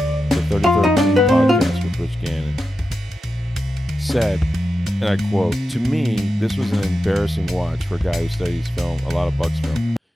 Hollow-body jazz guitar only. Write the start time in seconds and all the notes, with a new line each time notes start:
Already playing: D5
0.64 F4 F5
0.84 D#4 D#5
0.97 D4 D5
1.16 B3 B4
1.29 C4 C5
1.49 F4 F5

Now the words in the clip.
the 33rd Team podcast with Rich Gannon, said, and I quote, To me, this was an embarrassing watch for a guy who studies film, a lot of Bucs film.